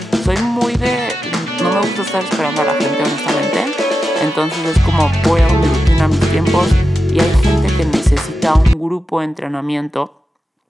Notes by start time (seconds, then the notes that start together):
Already playing: A3 G#4 E5 F#5
0.01 closed hi-hat, ride
0.12 snare, closed hi-hat, ride
0.26 kick, closed hi-hat
0.37 clap, closed hi-hat, ride
0.61 snare, closed hi-hat, ride
0.74 kick, closed hi-hat
0.85 B3 A4 C#5 D5, snare, closed hi-hat, ride
0.99 A4
1.10 F#4, closed hi-hat, ride
1.23 D4, closed hi-hat, ride
1.34 snare, clap, closed hi-hat, ride
1.48 D4
1.58 D4 A4 C#5, closed hi-hat, ride
1.72 closed hi-hat
1.82 B3, snare, closed hi-hat, ride
1.96 A4, closed hi-hat
2.07 F#4, closed hi-hat, ride
2.21 D4, closed hi-hat
2.32 snare, clap, closed hi-hat, ride
2.45 D4
2.56 D4 A4 C#5, closed hi-hat, ride
2.70 closed hi-hat
2.80 B3 D4 A4 B4 C#5, snare, closed hi-hat, ride
2.94 A4
3.05 F#4, snare, closed hi-hat, ride
3.18 D4, closed hi-hat, ride
3.29 B3 D4 A4 C#5, snare, clap, closed hi-hat, ride
3.42 A4, ride
3.53 F#4, snare, closed hi-hat, ride
3.60 ride
3.67 D4, closed hi-hat, ride
3.73 ride
3.78 B3 D4 A4 C#5, snare, closed hi-hat, ride
3.91 A4, snare, closed hi-hat, ride
4.02 B3 D4 A4 C#5, snare, closed hi-hat, ride
4.15 A4, snare, closed hi-hat
4.27 B3
4.40 A4
4.52 B3, snare
4.65 A4, snare
4.75 F#1 F#3 E4 F#4 A4, kick, closed hi-hat, crash, ride
4.89 E4
5.00 C#4, closed hi-hat, ride
5.13 A3, closed hi-hat, ride
5.25 snare, clap, closed hi-hat, ride
5.38 A3, kick
5.49 C#2 E4 G#4 A4, closed hi-hat, ride
5.63 snare, closed hi-hat
5.74 F#3, closed hi-hat, ride
5.87 E4, kick, closed hi-hat
5.98 F#1, closed hi-hat, ride
6.11 snare, closed hi-hat
6.22 E3, snare, clap, closed hi-hat, ride
6.46 C#4, snare, closed hi-hat, ride
6.53 snare, ride
6.60 E4, snare, closed hi-hat, ride
6.66 snare, ride
6.71 F#1 F#3, kick, closed hi-hat, ride
6.96 closed hi-hat, ride
7.09 closed hi-hat
7.20 E3, snare, clap, closed hi-hat, open hi-hat
7.34 kick
7.44 C#2 E4 G#4 A4, snare, closed hi-hat, ride
7.57 closed hi-hat
7.68 F#3, closed hi-hat, ride
7.82 closed hi-hat, ride
7.93 snare, closed hi-hat, ride
8.06 kick, closed hi-hat
8.17 clap, closed hi-hat, ride
8.42 snare, closed hi-hat, ride
8.55 kick, closed hi-hat
8.66 B1 A3 B3 D4 B4 C#5, kick, closed hi-hat, ride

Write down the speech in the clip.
soy muy de... No me gusta estar esperando a la gente, honestamente. Entonces es como voy, hago mi rutina, mis tiempos. Y hay gente que necesita un grupo de entrenamiento